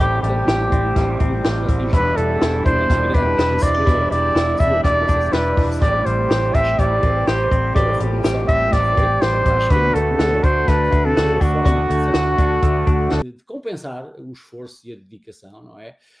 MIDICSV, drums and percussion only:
0, 0, Header, 1, 2, 480
1, 0, Start_track
1, 0, Tempo, 485830
1, 1909, Time_signature, 4, 2, 24, 8
1, 13061, End_track
2, 0, Start_track
2, 0, Title_t, "Drums"
2, 233, Note_on_c, 9, 42, 67
2, 332, Note_off_c, 9, 42, 0
2, 474, Note_on_c, 9, 38, 99
2, 477, Note_on_c, 9, 42, 92
2, 572, Note_off_c, 9, 38, 0
2, 576, Note_off_c, 9, 42, 0
2, 711, Note_on_c, 9, 36, 84
2, 711, Note_on_c, 9, 42, 57
2, 810, Note_off_c, 9, 36, 0
2, 810, Note_off_c, 9, 42, 0
2, 948, Note_on_c, 9, 42, 91
2, 949, Note_on_c, 9, 36, 80
2, 952, Note_on_c, 9, 38, 35
2, 1047, Note_off_c, 9, 42, 0
2, 1048, Note_off_c, 9, 36, 0
2, 1051, Note_off_c, 9, 38, 0
2, 1183, Note_on_c, 9, 42, 52
2, 1190, Note_on_c, 9, 36, 80
2, 1282, Note_off_c, 9, 42, 0
2, 1289, Note_off_c, 9, 36, 0
2, 1425, Note_on_c, 9, 42, 71
2, 1429, Note_on_c, 9, 38, 90
2, 1524, Note_off_c, 9, 42, 0
2, 1528, Note_off_c, 9, 38, 0
2, 1665, Note_on_c, 9, 36, 80
2, 1666, Note_on_c, 9, 42, 68
2, 1764, Note_off_c, 9, 36, 0
2, 1765, Note_off_c, 9, 42, 0
2, 1907, Note_on_c, 9, 36, 107
2, 1908, Note_on_c, 9, 42, 87
2, 2006, Note_off_c, 9, 36, 0
2, 2007, Note_off_c, 9, 42, 0
2, 2149, Note_on_c, 9, 42, 66
2, 2248, Note_off_c, 9, 42, 0
2, 2388, Note_on_c, 9, 38, 104
2, 2392, Note_on_c, 9, 42, 87
2, 2487, Note_off_c, 9, 38, 0
2, 2491, Note_off_c, 9, 42, 0
2, 2627, Note_on_c, 9, 36, 83
2, 2628, Note_on_c, 9, 42, 60
2, 2726, Note_off_c, 9, 36, 0
2, 2727, Note_off_c, 9, 42, 0
2, 2865, Note_on_c, 9, 36, 79
2, 2868, Note_on_c, 9, 42, 91
2, 2964, Note_off_c, 9, 36, 0
2, 2966, Note_off_c, 9, 42, 0
2, 3105, Note_on_c, 9, 42, 50
2, 3107, Note_on_c, 9, 36, 77
2, 3204, Note_off_c, 9, 42, 0
2, 3205, Note_off_c, 9, 36, 0
2, 3346, Note_on_c, 9, 42, 75
2, 3350, Note_on_c, 9, 38, 90
2, 3445, Note_off_c, 9, 42, 0
2, 3449, Note_off_c, 9, 38, 0
2, 3583, Note_on_c, 9, 36, 82
2, 3586, Note_on_c, 9, 42, 67
2, 3682, Note_off_c, 9, 36, 0
2, 3685, Note_off_c, 9, 42, 0
2, 3825, Note_on_c, 9, 36, 109
2, 3828, Note_on_c, 9, 42, 89
2, 3924, Note_off_c, 9, 36, 0
2, 3926, Note_off_c, 9, 42, 0
2, 4070, Note_on_c, 9, 42, 64
2, 4168, Note_off_c, 9, 42, 0
2, 4309, Note_on_c, 9, 38, 97
2, 4313, Note_on_c, 9, 42, 86
2, 4408, Note_off_c, 9, 38, 0
2, 4412, Note_off_c, 9, 42, 0
2, 4547, Note_on_c, 9, 36, 90
2, 4550, Note_on_c, 9, 42, 58
2, 4646, Note_off_c, 9, 36, 0
2, 4649, Note_off_c, 9, 42, 0
2, 4786, Note_on_c, 9, 36, 83
2, 4788, Note_on_c, 9, 42, 93
2, 4885, Note_off_c, 9, 36, 0
2, 4887, Note_off_c, 9, 42, 0
2, 5025, Note_on_c, 9, 42, 48
2, 5028, Note_on_c, 9, 36, 82
2, 5124, Note_off_c, 9, 42, 0
2, 5127, Note_off_c, 9, 36, 0
2, 5264, Note_on_c, 9, 42, 75
2, 5268, Note_on_c, 9, 38, 89
2, 5363, Note_off_c, 9, 42, 0
2, 5367, Note_off_c, 9, 38, 0
2, 5506, Note_on_c, 9, 36, 80
2, 5509, Note_on_c, 9, 46, 71
2, 5604, Note_off_c, 9, 36, 0
2, 5607, Note_off_c, 9, 46, 0
2, 5747, Note_on_c, 9, 36, 107
2, 5750, Note_on_c, 9, 42, 89
2, 5846, Note_off_c, 9, 36, 0
2, 5849, Note_off_c, 9, 42, 0
2, 5989, Note_on_c, 9, 42, 64
2, 6088, Note_off_c, 9, 42, 0
2, 6232, Note_on_c, 9, 38, 107
2, 6236, Note_on_c, 9, 42, 89
2, 6331, Note_off_c, 9, 38, 0
2, 6334, Note_off_c, 9, 42, 0
2, 6468, Note_on_c, 9, 36, 82
2, 6468, Note_on_c, 9, 42, 58
2, 6566, Note_off_c, 9, 42, 0
2, 6567, Note_off_c, 9, 36, 0
2, 6706, Note_on_c, 9, 36, 78
2, 6708, Note_on_c, 9, 42, 87
2, 6805, Note_off_c, 9, 36, 0
2, 6807, Note_off_c, 9, 42, 0
2, 6940, Note_on_c, 9, 42, 47
2, 6946, Note_on_c, 9, 36, 82
2, 7039, Note_off_c, 9, 42, 0
2, 7045, Note_off_c, 9, 36, 0
2, 7184, Note_on_c, 9, 42, 75
2, 7188, Note_on_c, 9, 38, 95
2, 7283, Note_off_c, 9, 42, 0
2, 7286, Note_off_c, 9, 38, 0
2, 7425, Note_on_c, 9, 36, 82
2, 7428, Note_on_c, 9, 42, 66
2, 7523, Note_off_c, 9, 36, 0
2, 7527, Note_off_c, 9, 42, 0
2, 7665, Note_on_c, 9, 36, 109
2, 7668, Note_on_c, 9, 42, 89
2, 7764, Note_off_c, 9, 36, 0
2, 7767, Note_off_c, 9, 42, 0
2, 7907, Note_on_c, 9, 42, 64
2, 8005, Note_off_c, 9, 42, 0
2, 8146, Note_on_c, 9, 38, 104
2, 8149, Note_on_c, 9, 42, 90
2, 8244, Note_off_c, 9, 38, 0
2, 8248, Note_off_c, 9, 42, 0
2, 8384, Note_on_c, 9, 42, 60
2, 8386, Note_on_c, 9, 36, 88
2, 8483, Note_off_c, 9, 42, 0
2, 8485, Note_off_c, 9, 36, 0
2, 8624, Note_on_c, 9, 36, 79
2, 8624, Note_on_c, 9, 42, 90
2, 8628, Note_on_c, 9, 38, 34
2, 8722, Note_off_c, 9, 42, 0
2, 8723, Note_off_c, 9, 36, 0
2, 8727, Note_off_c, 9, 38, 0
2, 8864, Note_on_c, 9, 42, 49
2, 8868, Note_on_c, 9, 36, 79
2, 8963, Note_off_c, 9, 42, 0
2, 8967, Note_off_c, 9, 36, 0
2, 9105, Note_on_c, 9, 42, 73
2, 9109, Note_on_c, 9, 38, 90
2, 9204, Note_off_c, 9, 42, 0
2, 9208, Note_off_c, 9, 38, 0
2, 9343, Note_on_c, 9, 42, 73
2, 9345, Note_on_c, 9, 36, 80
2, 9442, Note_off_c, 9, 42, 0
2, 9444, Note_off_c, 9, 36, 0
2, 9588, Note_on_c, 9, 42, 94
2, 9589, Note_on_c, 9, 36, 108
2, 9687, Note_off_c, 9, 42, 0
2, 9688, Note_off_c, 9, 36, 0
2, 9835, Note_on_c, 9, 42, 68
2, 9934, Note_off_c, 9, 42, 0
2, 10072, Note_on_c, 9, 38, 102
2, 10075, Note_on_c, 9, 42, 94
2, 10171, Note_off_c, 9, 38, 0
2, 10174, Note_off_c, 9, 42, 0
2, 10312, Note_on_c, 9, 42, 58
2, 10313, Note_on_c, 9, 36, 86
2, 10410, Note_off_c, 9, 42, 0
2, 10412, Note_off_c, 9, 36, 0
2, 10550, Note_on_c, 9, 42, 93
2, 10552, Note_on_c, 9, 36, 80
2, 10555, Note_on_c, 9, 38, 35
2, 10649, Note_off_c, 9, 42, 0
2, 10651, Note_off_c, 9, 36, 0
2, 10654, Note_off_c, 9, 38, 0
2, 10791, Note_on_c, 9, 42, 48
2, 10795, Note_on_c, 9, 36, 80
2, 10890, Note_off_c, 9, 42, 0
2, 10894, Note_off_c, 9, 36, 0
2, 11035, Note_on_c, 9, 42, 81
2, 11039, Note_on_c, 9, 38, 94
2, 11134, Note_off_c, 9, 42, 0
2, 11138, Note_off_c, 9, 38, 0
2, 11274, Note_on_c, 9, 36, 79
2, 11279, Note_on_c, 9, 42, 70
2, 11373, Note_off_c, 9, 36, 0
2, 11377, Note_off_c, 9, 42, 0
2, 11516, Note_on_c, 9, 36, 103
2, 11518, Note_on_c, 9, 42, 91
2, 11615, Note_off_c, 9, 36, 0
2, 11617, Note_off_c, 9, 42, 0
2, 11760, Note_on_c, 9, 42, 64
2, 11859, Note_off_c, 9, 42, 0
2, 11994, Note_on_c, 9, 38, 102
2, 11997, Note_on_c, 9, 42, 89
2, 12093, Note_off_c, 9, 38, 0
2, 12096, Note_off_c, 9, 42, 0
2, 12235, Note_on_c, 9, 42, 58
2, 12236, Note_on_c, 9, 36, 86
2, 12334, Note_off_c, 9, 42, 0
2, 12335, Note_off_c, 9, 36, 0
2, 12472, Note_on_c, 9, 42, 95
2, 12475, Note_on_c, 9, 36, 79
2, 12571, Note_off_c, 9, 42, 0
2, 12574, Note_off_c, 9, 36, 0
2, 12714, Note_on_c, 9, 42, 49
2, 12717, Note_on_c, 9, 36, 82
2, 12812, Note_off_c, 9, 42, 0
2, 12816, Note_off_c, 9, 36, 0
2, 12953, Note_on_c, 9, 38, 49
2, 13052, Note_off_c, 9, 38, 0
2, 13061, End_track
0, 0, End_of_file